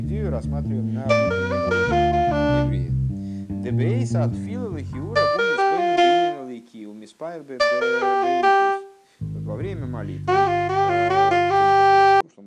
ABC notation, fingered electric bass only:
X:1
M:4/4
L:1/8
Q:"Swing" 1/4=98
K:Flyd
V:1 name="Fingered electric bass" clef=bass
D,, D,, A,, A,, ^F,, F,, D,, D,, | C,, C,, G,, G,, _B,, B,, G,, ^F,,, | G,,, z6 z | z6 _A,,, A,,, |
G,,,8 |]